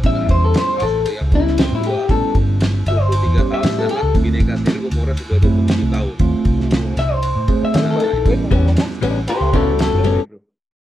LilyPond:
<<
  \new Staff \with { instrumentName = "Clean electric guitar" } { \time 4/4 \key a \mixolydian \tempo 4 = 117 e''8 c''16 a'16 c''8 a'8 r8 e'8 c'16 e'16 g'8 | a'8 r4 e''16 c''4 e''8 a'16 a'8 | r1 | r4. e''16 bis'4 e''8 a'16 a'8 |
r2 <g' c''>8 <e' a'>8 a'4 | }
  \new Staff \with { instrumentName = "Tine electric piano" } { \time 4/4 \key a \mixolydian <g b cis' e'>4. r4 <g b cis' e'>4 r8 | <g b cis' e'>4. r4 <g b cis' g'>4 r8 | <fis a c' e'>4. r4 <fis a c' e'>4 r8 | <fis a bis f'>4. r4 <fis a bis gis'>4 r8 |
<g b cis' e'>4. r4 <g b cis' fis'>4 r8 | }
  \new Staff \with { instrumentName = "Clean electric guitar" } { \time 4/4 \key a \mixolydian r1 | r1 | r1 | r1 |
r8 <a, g b cis'>8 r8 <a, g b cis'>8 r8 <a, g b cis'>8 r8 <a, g b cis'>8 | }
  \new Staff \with { instrumentName = "Fingered electric bass" } { \clef bass \time 4/4 \key a \mixolydian a,,8 e,8 r8 a,,8 r16 cis,4 a,8 r16 | a,16 r16 g,,4 g,,8. e,16 r8 a,8 r16 cis,16 | d,8 a,,8 r8 d,8 r16 fis,4 c,8 r16 | dis,16 r16 bis,,4 bis,,8. a,16 r8 dis8 r16 bes,,16 |
a,,8 e,8 r8 a,,8 r16 cis,4 fis,,8 r16 | }
  \new DrumStaff \with { instrumentName = "Drums" } \drummode { \time 4/4 <bd cymr>8 <bd cymr>8 <cymr sn>8 cymr8 cymr8 <bd cymr>16 sn16 <cymr sn>8 cymr8 | <bd cymr>8 <bd cymr>8 <cymr sn>8 cymr8 cymr8 <bd cymr>8 <cymr sn>8 cymr8 | <bd cymr>8 <bd cymr>16 sn16 <cymr sn>8 cymr8 cymr8 <bd cymr>8 <cymr sn>8 cymr8 | <bd cymr>8 <bd cymr>16 sn16 <cymr sn>8 <cymr sn>8 cymr8 <bd cymr>8 <cymr sn>8 cymr8 |
<bd cymr>8 <bd cymr>16 sn16 <cymr sn>8 cymr8 cymr8 <bd cymr>8 <cymr sn>8 cymr8 | }
>>